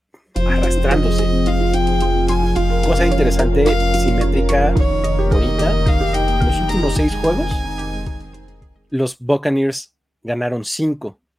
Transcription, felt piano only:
0.36 0.49 F3 medium
0.49 0.63 C4 medium
0.63 0.77 F3 medium
0.77 0.90 F4 medium
0.91 1.04 F3 medium
1.05 1.18 G#4 medium
1.19 1.32 F3 medium
1.33 1.46 C4 medium
1.47 1.60 F3 medium
1.60 1.73 F4 medium
1.74 1.87 F3 medium
1.88 2.01 G#4 medium
2.02 2.15 F3 medium
2.15 2.28 C4 medium
2.29 2.42 F3 medium
2.42 2.56 F4 medium
2.56 2.69 F3 medium
2.70 2.83 A#4 medium
2.84 2.97 F3 medium
2.98 3.11 C#4 medium
3.11 3.24 F3 medium
3.26 3.39 F4 medium
3.40 3.52 F3 medium
3.53 3.66 A#4 medium
3.67 3.80 F3 medium
3.80 3.93 C#4 medium
3.94 4.07 F3 medium
4.08 4.21 F4 medium
4.22 4.35 F3 medium
4.36 4.49 A#4 loud
4.50 4.62 F3 medium
4.63 4.76 C#4 medium
4.77 4.90 D#3 loud
4.91 5.04 D#4 medium
5.04 5.17 D#3 medium
5.19 5.31 G4 medium
5.32 5.45 D#3 medium
5.46 5.59 A#3 medium
5.59 5.72 D#3 medium
5.73 5.86 D#4 medium
5.87 6.00 D#3 medium
6.01 6.14 G4 loud
6.14 6.27 D#3 medium
6.28 6.41 A#3 medium
6.42 6.55 D#3 loud
6.56 6.69 D#4 medium
6.70 6.83 D#3 medium
6.83 6.96 G4 loud
6.97 7.10 D#3 medium
7.10 7.24 G#3 medium
7.24 7.37 D#3 loud
7.38 7.51 C4 medium
7.51 7.65 D#3 medium
7.65 7.78 D#4 loud
7.79 7.92 D#3 medium
7.93 8.06 G#3 medium
8.07 8.20 D#3 loud
8.21 8.34 C4 medium
8.34 8.48 D#3 medium
8.48 8.61 D#4 loud
8.62 8.75 D#3 medium
8.76 8.89 G#3 medium
8.89 9.02 D#3 medium
9.03 9.16 C4 medium

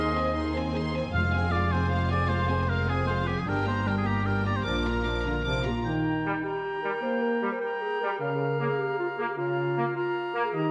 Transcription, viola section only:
0.00 0.17 D#4 soft
0.16 0.36 C4 soft
0.36 0.54 D#4 soft
0.55 0.75 C4 soft
0.75 0.95 D#4 soft
0.94 1.14 C4 soft
1.14 1.32 G#3 soft
1.33 1.53 C4 soft
1.53 1.72 G#3 soft
1.73 1.92 C4 soft
1.91 2.09 G#3 soft
2.11 2.30 C4 soft
2.30 2.50 G#3 soft
2.49 2.69 C4 soft
2.68 2.87 G#3 soft
2.88 3.08 C4 soft
3.08 3.28 G#3 soft
3.28 3.47 C4 soft
3.48 3.66 G3 soft
3.67 3.87 A#3 soft
3.87 4.07 G3 soft
4.06 4.26 A#3 soft
4.26 4.44 G3 soft
4.46 4.66 A#3 soft
4.66 4.85 F3 soft
4.86 5.06 A#3 soft
5.07 5.26 F3 soft
5.26 5.45 A#3 soft
5.46 5.64 F3 soft
5.66 5.85 A#3 soft

